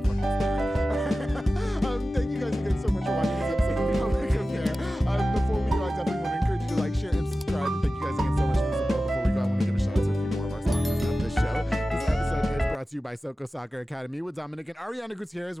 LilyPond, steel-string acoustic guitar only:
\new Staff \with { instrumentName = "Steel-string acoustic guitar" } { \time 4/4 \key g \major \tempo 4 = 170 << { g'8 d'8 g'8 d'4 b4 d'8 | g'8 d'8 g'8 d'4 b4. | e'8 c'8 e'8 c'4 g4 c'8 | e'8 c'8 e'8 c'4 g4 c'8 |
g'8 g'8 g'8 g'4 b16 d'8. g'8 | g'8 g'8 g'8 g'4 d'4 g'8 | e'8 c'8 e'8 c'4 g4 c'8 | g'8 d'8 g'8 d'8 <e gis d' gis'>8 d'8 gis'8 d'8 |
\key a \major e'8 cis'8 e'8 b16 cis'8. a4 cis'8 | } \\ { g,4 d4 g,4 d4 | g,4 d4 g,4 a,8 b,8 | c4 e4 g,4 e4 | c4 e4 g,4 e4 |
d4 g4 a,4 g4 | d4 g4 a,4 g4 | c4 e4 g,4 e4 | g,4 d4 e,4 e4 |
a,4 e4 e,4 e4 | } >> }